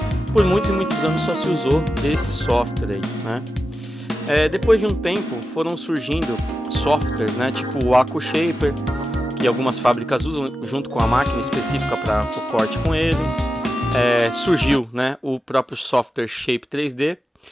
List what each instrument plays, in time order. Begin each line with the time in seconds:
Already playing: tine electric piano G3 A#3 C4 D#4, tenor saxophone D#4
0.01 analog synth bass G#1, closed hi-hat
0.11 analog synth bass A#1, kick, closed hi-hat
0.28 analog synth bass C2, closed hi-hat
0.38 analog synth bass C#2, tine electric piano G#3 A#3 D#4 F4, tenor saxophone C#4, tonewheel organ D#4 F4 A#4, kick, closed hi-hat, tambourine
0.54 closed hi-hat
0.64 tine electric piano G#3 A#3 D#4 F4, tonewheel organ D#4 F4 A#4, kick, closed hi-hat, tambourine
0.81 analog synth bass D#2, closed hi-hat
0.91 analog synth bass D#2, tonewheel organ D#4 F4 A#4, tenor saxophone F4, snare, clap, closed hi-hat, tambourine
1.08 analog synth bass D#2, closed hi-hat
1.17 snare, open hi-hat, tambourine
1.34 tonewheel organ D#4 F4 A#4, tenor saxophone D#4, closed hi-hat
1.44 analog synth bass D#3, tine electric piano G3 C4 C#4 F4, tenor saxophone A#3, closed hi-hat, tambourine
1.61 closed hi-hat
1.71 analog synth bass D#3, kick, closed hi-hat, tambourine
1.87 analog synth bass D#2, kick, closed hi-hat
1.97 analog synth bass A#1, snare, clap, closed hi-hat, tambourine
2.14 tonewheel organ C#4 F4 G4 C5, kick, closed hi-hat
2.24 analog synth bass G1, open hi-hat
2.40 analog synth bass G#1, tonewheel organ C#4 F4 G4 C5, closed hi-hat
2.50 tine electric piano A#2 G#3 C4 C#4 F4, kick, closed hi-hat
2.67 closed hi-hat
2.77 kick, closed hi-hat
2.94 closed hi-hat
3.03 snare, clap, closed hi-hat
3.20 closed hi-hat
3.30 closed hi-hat
3.47 closed hi-hat
3.56 kick, closed hi-hat
3.73 closed hi-hat
3.84 closed hi-hat
4.00 closed hi-hat
4.10 tine electric piano A#4, snare, clap, closed hi-hat
4.27 tine electric piano C#5, closed hi-hat
4.36 tine electric piano C5, kick, closed hi-hat
4.53 tine electric piano A#4, closed hi-hat
4.62 tine electric piano A#3 C4 D#4 G4, kick, closed hi-hat
4.80 closed hi-hat
4.89 kick, closed hi-hat
5.06 closed hi-hat
5.16 snare, clap, closed hi-hat
5.33 closed hi-hat
5.42 closed hi-hat
5.59 closed hi-hat
5.69 closed hi-hat
5.86 closed hi-hat
5.96 tine electric piano D#5, closed hi-hat
6.12 kick, closed hi-hat
6.22 tine electric piano G5, snare, clap, closed hi-hat
6.39 kick, closed hi-hat
6.48 tine electric piano A#3 C4 D#4 G4, closed hi-hat
6.65 closed hi-hat
6.75 tine electric piano G#2 A#3 C4 D#4 G4, tonewheel organ C4 G4 G#4 A#4, kick, closed hi-hat
6.91 closed hi-hat
7.01 tonewheel organ C4 G4 G#4 A#4, kick, closed hi-hat
7.18 closed hi-hat
7.28 snare, clap, closed hi-hat
7.44 closed hi-hat
7.54 tonewheel organ C4 G4 G#4 A#4, closed hi-hat
7.71 closed hi-hat
7.81 kick, closed hi-hat
7.98 closed hi-hat
8.08 closed hi-hat
8.24 tonewheel organ C4 G4 G#4 A#4, closed hi-hat
8.34 snare, clap, closed hi-hat
8.51 closed hi-hat
8.60 tine electric piano G#2 A#3 C4 D#4 G4, kick, closed hi-hat
8.77 closed hi-hat
8.87 tine electric piano C#3 A#3 D#4 F4 G#4, tonewheel organ C#4 D#4 F4 A#4, kick, closed hi-hat
9.04 closed hi-hat
9.14 tonewheel organ C#4 D#4 F4 A#4, kick, closed hi-hat
9.31 closed hi-hat
9.40 tonewheel organ C#4 D#4 F4 A#4, snare, clap, closed hi-hat
9.57 closed hi-hat
9.67 snare, closed hi-hat
9.83 tonewheel organ C#4 D#4 F4 A#4, closed hi-hat
9.93 closed hi-hat
10.10 closed hi-hat
10.20 kick, closed hi-hat
10.37 closed hi-hat
10.47 tine electric piano A#4
10.64 tine electric piano C5
10.90 tine electric piano C#5
10.99 analog synth bass A#1, tine electric piano C4 C#4 F4 G#4, tenor saxophone C#4, kick, closed hi-hat, crash, tambourine
11.16 closed hi-hat
11.26 tine electric piano C4 C#4 F4 G#4, kick, closed hi-hat, tambourine
11.43 analog synth bass C#2, closed hi-hat
11.53 analog synth bass C#2, tenor saxophone F4, snare, clap, closed hi-hat, tambourine
11.69 analog synth bass C#2, closed hi-hat
11.79 tenor saxophone F4, open hi-hat, tambourine
11.96 closed hi-hat
12.06 analog synth bass C#2, tenor saxophone D#4, kick, closed hi-hat, tambourine
12.22 closed hi-hat
12.32 closed hi-hat, tambourine
12.49 tenor saxophone C#4, closed hi-hat
12.59 snare, clap, closed hi-hat, tambourine
12.76 analog synth bass A#1, closed hi-hat
12.85 analog synth bass G#1, kick, closed hi-hat
13.02 analog synth bass A#1, closed hi-hat
13.12 analog synth bass C2, tine electric piano A#3 C4 D#4 G4, tenor saxophone D#4, kick, closed hi-hat, tambourine
13.29 closed hi-hat
13.38 tine electric piano A#3 C4 D#4 G4, kick, closed hi-hat, tambourine
13.55 analog synth bass A#1, closed hi-hat
13.64 analog synth bass A#1, tenor saxophone G4, snare, clap, closed hi-hat, tambourine
13.82 analog synth bass A#1, closed hi-hat
13.92 open hi-hat, tambourine
14.08 closed hi-hat
14.18 tenor saxophone F4, closed hi-hat, tambourine
14.35 closed hi-hat
14.45 analog synth bass C2, closed hi-hat, tambourine
14.61 analog synth bass C2, tenor saxophone D#4, kick, closed hi-hat
14.71 snare, clap, closed hi-hat, tambourine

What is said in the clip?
Por muitos e muitos anos só se usou esse software aí, né? É, depois de um tempo foram surgindo softwares, né, tipo o Acu Shaper, que algumas fábricas usam junto com a máquina específica para o corte com ele. É, surgiu né, o próprio software Shape 3D,